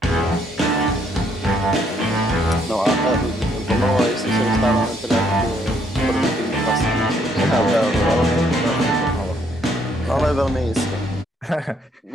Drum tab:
HH |o-o-o-o-o-o-o-o-|o-o-o-o-o-o-o-o-|o-o-o-o-o-o-o-o-|----------------|
SD |----o-------o---|----o-------o---|----o-------o---|oooooooooooooooo|
BD |o-----o-o-o-----|o-----o-o-o-----|o-----o-o-o-----|o-------o-------|

HH |o---o---o---o---|
SD |----o-------o---|
BD |o-------o-o-----|